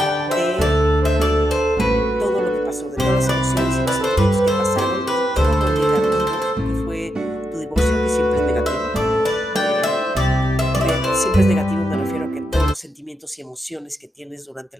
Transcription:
0.00 nylon-string guitar D4 G4 B4, accordion D5, bouzouki G5
0.29 accordion C5, bouzouki E5
0.58 upright bass D2, nylon-string guitar D3, accordion A4, bouzouki D5
1.02 accordion C5, bouzouki E5
1.16 nylon-string guitar D4, accordion A4
1.20 nylon-string guitar F#4 A4, bouzouki D5
1.45 accordion A4
1.51 bouzouki C5
1.77 upright bass A1, nylon-string guitar A3, accordion F#4, bouzouki B4
2.38 nylon-string guitar D4 F#4 A4
2.97 upright bass C2, nylon-string guitar C3, accordion G4, bouzouki C5
3.25 accordion B4
3.29 bouzouki D5
3.55 nylon-string guitar C4 E4 G4, accordion C5, bouzouki E5
3.86 accordion B4, bouzouki D5
4.00 accordion A4, bouzouki C5
4.17 upright bass G2, nylon-string guitar G3, accordion G4, bouzouki B4
4.47 accordion A4, bouzouki C5
4.75 nylon-string guitar C4 E4 G4, accordion G4, bouzouki C5
5.06 accordion G4, bouzouki B4
5.36 upright bass D2, nylon-string guitar D3, accordion A4, bouzouki C5
5.44 bouzouki C5
5.52 bouzouki C5
5.61 bouzouki C5
5.67 bouzouki C5
5.76 bouzouki C5
5.82 bouzouki C5
5.89 bouzouki C5
5.95 nylon-string guitar A3 D4 F#4, bouzouki C5
6.04 bouzouki C5
6.12 bouzouki C5
6.20 bouzouki C5
6.27 bouzouki C5
6.33 bouzouki C5
6.42 bouzouki C5
6.57 upright bass A1, nylon-string guitar A3
7.15 nylon-string guitar A3 D4 F#4
7.76 upright bass D2, nylon-string guitar A3, accordion F#4, bouzouki B4
8.36 nylon-string guitar A3 D4 F#4
8.66 accordion C5, bouzouki E5
8.94 upright bass A1, nylon-string guitar A3, accordion A4, bouzouki D5
9.24 accordion B4, bouzouki D5
9.55 nylon-string guitar A3 D4 F#4, accordion D5, bouzouki G5
9.83 accordion C5, bouzouki E5
10.15 upright bass C2, nylon-string guitar C3, accordion G4, bouzouki D5
10.59 accordion C5, bouzouki E5
10.75 nylon-string guitar C4 E4 G4, accordion G4, bouzouki D5
10.81 accordion C5, bouzouki E5
10.88 accordion B4, bouzouki D5
11.04 accordion A4, bouzouki C5
11.34 upright bass G2, nylon-string guitar G3, accordion G4, bouzouki B4
11.93 nylon-string guitar C4 E4 G4
12.53 upright bass D2, nylon-string guitar D3, accordion A4, bouzouki C5
12.60 bouzouki C5
12.68 bouzouki C5

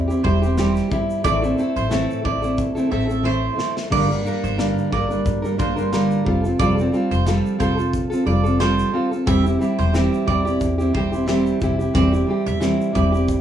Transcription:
Already playing: upright bass E2
0.08 steel-string acoustic guitar C4 E4 G4, shaker
0.23 upright bass E1, steel-string acoustic guitar G3 C4 E4 G4, mandolin C5, kick
0.42 steel-string acoustic guitar C4 E4 G4, shaker
0.57 steel-string acoustic guitar E3 G3 C4 E4 G4, snare, shaker
0.76 snare, shaker
0.90 upright bass G1, steel-string acoustic guitar G3 C4 E4 G4, kick, shaker
1.10 shaker
1.24 upright bass A1, steel-string acoustic guitar A2 E3 A3 C4 E4 A4, mandolin D5, kick, shaker
1.42 steel-string acoustic guitar A3 C4 E4 A4, shaker
1.57 steel-string acoustic guitar A3 C4 E4 A4, shaker
1.76 upright bass A1, mandolin C5, shaker
1.90 steel-string acoustic guitar A2 E3 A3 C4 E4 A4, snare, shaker
2.10 shaker
2.23 upright bass A1, steel-string acoustic guitar A3 C4 E4 A4, mandolin D5, kick
2.42 steel-string acoustic guitar A3 C4 E4 A4, shaker
2.58 kick, shaker
2.75 steel-string acoustic guitar A3 C4 E4 A4, shaker
2.89 upright bass A1, steel-string acoustic guitar A3 C4 E4 A4, mandolin E5
3.08 steel-string acoustic guitar A3 C4 E4 A4, shaker
3.23 steel-string acoustic guitar A2 E3 A3 C4 E4 A4, mandolin C5
3.56 steel-string acoustic guitar A3 C4 E4 A4, snare
3.77 snare
3.90 upright bass G1, steel-string acoustic guitar G2 D3 G3 A#3 D4 A#4, mandolin D5, kick, crash
4.09 steel-string acoustic guitar G3 A#3 D4 A#4, shaker
4.24 steel-string acoustic guitar G3 A#3 D4 A#4, shaker
4.44 upright bass G1, mandolin C5, shaker
4.56 steel-string acoustic guitar G2 D3 G3 A#3 D4 A#4, snare, shaker
4.78 shaker
4.91 upright bass G1, steel-string acoustic guitar G3 A#3 D4 A#4, mandolin D5, kick
5.09 steel-string acoustic guitar G3 A#3 D4 A#4, shaker
5.26 upright bass G2, kick, shaker
5.42 steel-string acoustic guitar G3 A#3 D4 A#4, shaker
5.57 upright bass G1, steel-string acoustic guitar G3 A#3 D4 A#4, mandolin C5, kick, shaker
5.76 steel-string acoustic guitar G3 A#3 D4 A#4, shaker
5.92 steel-string acoustic guitar G2 D3 G3 A#3 D4 A#4, snare, shaker
6.11 shaker
6.25 upright bass F1, steel-string acoustic guitar G3 C4 F4 A4, kick
6.44 steel-string acoustic guitar C4 F4 A4, shaker
6.59 upright bass F1, steel-string acoustic guitar F3 G3 C4 F4 A4, mandolin D5, kick, shaker
6.77 steel-string acoustic guitar C4 F4 A4, shaker
6.92 steel-string acoustic guitar G3 C4 F4 A4, shaker
7.11 upright bass F1, mandolin C5, shaker
7.26 steel-string acoustic guitar F3 G3 C4 F4 A4, snare, shaker
7.46 shaker
7.59 upright bass F1, steel-string acoustic guitar G3 C4 F4 A4, mandolin C5, kick, shaker
7.77 steel-string acoustic guitar C4 F4 A4, shaker
7.93 kick, shaker
8.10 steel-string acoustic guitar C4 F4 A4, shaker
8.26 upright bass F1, steel-string acoustic guitar G3 C4 F4 A4, mandolin D5
8.44 steel-string acoustic guitar C4 F4 A4, shaker
8.60 steel-string acoustic guitar F3 G3 C4 F4 A4, mandolin C5, snare, shaker
8.79 snare, shaker
8.92 steel-string acoustic guitar G3 C4 F4 A4
9.11 steel-string acoustic guitar C4 F4 A4, shaker
9.26 upright bass E1, steel-string acoustic guitar E3 G3 C4 E4 G4, mandolin E5, kick, shaker
9.44 steel-string acoustic guitar C4 E4 G4, shaker
9.59 steel-string acoustic guitar G3 C4 E4 G4, shaker
9.79 upright bass E1, mandolin C5, shaker
9.93 steel-string acoustic guitar E3 G3 C4 E4 G4, snare, shaker
10.13 shaker
10.26 upright bass E1, steel-string acoustic guitar G3 C4 E4 G4, mandolin D5, kick
10.45 steel-string acoustic guitar C4 E4 G4, shaker
10.61 upright bass E2, kick, shaker
10.78 steel-string acoustic guitar C4 E4 G4, shaker
10.93 upright bass E1, steel-string acoustic guitar G3 C4 E4 G4, mandolin C5, kick
11.12 steel-string acoustic guitar C4 E4 G4, shaker
11.26 steel-string acoustic guitar E3 G3 C4 E4 G4, snare, shaker
11.46 shaker
11.60 upright bass F1, steel-string acoustic guitar G3 C4 E4 G4, kick, shaker
11.79 steel-string acoustic guitar C4 E4 G4, shaker
11.94 upright bass E1, steel-string acoustic guitar E3 G3 C4 E4 G4, mandolin D5, kick, shaker
12.12 steel-string acoustic guitar C4 E4 G4, shaker
12.27 steel-string acoustic guitar G3 C4 E4 G4
12.46 upright bass E1, mandolin E5, shaker
12.60 steel-string acoustic guitar E3 G3 C4 E4 G4, snare, shaker
12.81 shaker
12.93 upright bass E1, steel-string acoustic guitar G3 C4 E4 G4, mandolin D5, kick, shaker
13.12 steel-string acoustic guitar C4 E4 G4, shaker
13.28 kick, shaker

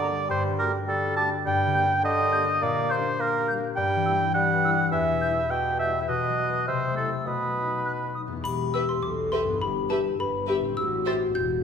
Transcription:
Already playing: harp G2 D3 G4 A#4, bassoon D3, oboe D5
0.01 french horn section A#3 G4, flute A#5
0.11 harp G3
0.29 harp G2, bassoon G3, oboe C5
0.50 harp D3
0.59 french horn section A3 F#4, oboe A#4, flute D6
0.69 harp D4
0.87 bassoon G3, harp F#4, oboe A4
1.08 harp A4
1.16 french horn section A3 F#4, oboe A5, flute D6
1.27 harp D4
1.45 harp G2, bassoon G3, oboe G5
1.66 harp D3
1.73 french horn section A#3 G4, flute G6
1.86 harp D4
2.04 bassoon D3, harp G4, oboe D#5
2.25 harp A#4
2.32 french horn section A#3 G4, flute G6
2.44 harp D4
2.62 harp A#2, bassoon A#3, oboe D5
2.82 harp A#3
2.90 french horn section G3 G4, oboe C5, flute G6
3.01 harp D4
3.19 bassoon A#3, harp G4, oboe A#4
3.39 harp A#4
3.48 french horn section G3 G4, flute G6
3.58 harp D4
3.76 harp G2, bassoon G3, oboe G5
3.96 harp E3
4.06 french horn section G3 E4, flute E6
4.15 harp E4
4.34 bassoon G3, harp G4, oboe F#5
4.53 harp B4
4.64 french horn section G3 E4, flute E6
4.73 harp E4
4.92 harp E2, bassoon E3, oboe E5
5.12 harp B2
5.21 french horn section G3 E4, flute G6
5.31 harp E4
5.50 bassoon B2, harp G4, oboe G5
5.71 harp B4
5.79 french horn section G3 E4, oboe E5, flute G6
5.90 harp E4
6.01 oboe E5
6.08 bassoon B2, harp B2, oboe D#5, flute F#6
6.29 harp F#3
6.37 french horn section F#3 F#4
6.49 harp F#4 B4
6.68 bassoon C3, harp C3, oboe C5, flute E6
6.88 harp A3
6.97 french horn section A3 E4, oboe A4
7.08 harp E4 A4
7.26 bassoon B2, harp B2, oboe B4, flute D#6
7.47 harp F#3
7.57 french horn section F#3 D#4
7.67 harp D#4
7.85 harp B4, flute F#6
8.06 harp F#4
8.15 french horn section F#3 D#4, flute D#6
8.27 harp E2 D#4
8.32 harp B3
8.37 harp E4
8.41 double bass section E1, cello section E2, harp G4, xylophone B5
8.45 french horn section G4, triangle
8.74 viola section G4, violin section B4 E5, xylophone E6
8.89 xylophone C6
9.03 double bass section B1, cello section B2, xylophone D6
9.07 french horn section A4
9.32 viola section G4, violin section B4 E5, xylophone C6
9.45 harp G2
9.49 harp B3
9.53 harp E4
9.58 double bass section G1, cello section G2, harp G4, xylophone B5
9.62 french horn section G4
9.89 viola section G4, violin section B4 E5, xylophone A5
10.20 double bass section G1, cello section G2, french horn section B4, xylophone B5
10.47 viola section G4, french horn section G4, violin section B4 E5
10.61 harp A2
10.65 harp C4
10.70 harp E4
10.74 double bass section A1, cello section A2, harp G4, xylophone E6
10.80 french horn section F#4
11.05 viola section G4, violin section C5 E5, xylophone A6
11.35 double bass section E1, cello section E2, xylophone G6

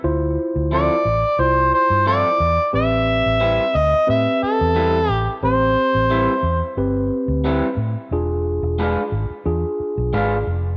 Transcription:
0.04 fingered electric bass D2, tine electric piano E4 F4 C5
0.56 fingered electric bass D2
0.71 clean electric guitar F3 C4 E4 A4, harmonica D5
1.05 fingered electric bass A1
1.39 fingered electric bass C2, tine electric piano E4 F4 C5, harmonica C5
1.74 harmonica C5
1.90 fingered electric bass G2
2.06 clean electric guitar F3 C4 E4 A4, harmonica D5
2.40 fingered electric bass E2
2.73 fingered electric bass A1, tine electric piano C4 G4 B4, harmonica E5
3.26 fingered electric bass A1
3.40 clean electric guitar G3 C4 E4 B4
3.75 fingered electric bass D2, harmonica D#5
3.94 muted fingered electric bass stroke
4.07 fingered electric bass A2, tine electric piano C4 G4 B4, harmonica E5
4.43 harmonica A4, muted fingered electric bass stroke
4.61 fingered electric bass E2
4.75 clean electric guitar G3 C4 E4 B4
5.09 fingered electric bass A1, harmonica G4
5.43 fingered electric bass A1, tine electric piano C4 G4 C5, harmonica C5
5.95 fingered electric bass A1
6.10 clean electric guitar G3 C4 E4 B4
6.43 fingered electric bass E2
6.77 fingered electric bass G1, tine electric piano C4 G4 B4
7.28 fingered electric bass D2
7.44 clean electric guitar G3 C4 E4 B4
7.77 fingered electric bass A2
8.11 fingered electric bass E1, tine electric piano D4 F4 G#4
8.63 fingered electric bass E1
8.78 clean electric guitar G#3 D4 F4 B4
9.12 fingered electric bass G#1
9.30 muted fingered electric bass stroke
9.45 fingered electric bass E2, tine electric piano D4 F4 G#4
9.80 muted fingered electric bass stroke
9.98 fingered electric bass B1
10.13 fingered electric bass G#1, clean electric guitar G#3 D4 F4 B4
10.47 fingered electric bass F1

